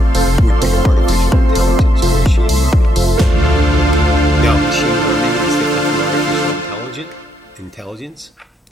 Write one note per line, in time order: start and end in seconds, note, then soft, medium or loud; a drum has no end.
0.00 0.58 A3 medium
0.00 0.59 C4 medium
0.00 0.59 F4 medium
0.00 3.16 A4 medium
0.00 0.59 C5 medium
0.00 1.28 F5 medium
0.00 3.16 C6 medium
0.15 0.24 F1 medium
0.15 0.29 F4 medium
0.15 0.29 A4 medium
0.15 0.29 C5 medium
0.15 open hi-hat medium
0.26 0.45 F1 medium
0.38 kick loud
0.50 0.59 F4 medium
0.50 0.59 A4 medium
0.50 0.59 D5 loud
0.60 0.80 F1 medium
0.60 1.29 A3 medium
0.60 1.29 C4 medium
0.60 1.29 F4 medium
0.60 1.30 C5 medium
0.60 open hi-hat medium
0.73 0.87 F4 medium
0.73 0.87 A4 medium
0.73 0.87 F5 medium
0.85 kick loud
0.97 1.11 F4 medium
0.97 1.11 A4 medium
0.97 1.11 D5 medium
1.08 1.27 F1 medium
1.08 open hi-hat medium
1.31 2.69 A3 medium
1.31 2.70 C4 medium
1.31 1.64 F4 medium
1.31 2.70 F4 medium
1.31 1.64 A4 medium
1.31 1.64 C5 medium
1.31 2.70 C5 medium
1.31 3.18 E5 medium
1.31 kick loud
1.55 1.74 F1 loud
1.55 open hi-hat medium
1.67 1.89 F4 medium
1.67 1.89 A4 medium
1.67 1.89 D5 medium
1.79 kick loud
2.02 2.12 F1 medium
2.02 2.16 F4 medium
2.02 2.16 A4 medium
2.02 2.16 C5 medium
2.02 open hi-hat medium
2.14 2.33 F1 medium
2.26 kick loud
2.37 2.47 F4 medium
2.37 2.47 A4 medium
2.37 2.47 D5 loud
2.49 2.68 C2 medium
2.49 open hi-hat medium
2.72 2.93 F4 medium
2.72 2.93 A4 medium
2.72 2.93 D5 loud
2.72 kick loud
2.96 3.15 F1 medium
2.96 3.17 F4 medium
2.96 3.17 A4 medium
2.96 3.17 C5 medium
2.96 open hi-hat medium
3.18 4.56 D2 medium
3.18 6.48 A3 medium
3.18 6.49 D4 medium
3.18 6.50 D4 medium
3.18 6.50 F4 medium
3.18 6.51 F4 medium
3.18 6.50 A4 medium
3.18 6.50 C5 medium
3.18 6.52 C5 medium
3.18 6.50 F5 medium
3.18 kick medium
3.18 snare medium
3.18 impact medium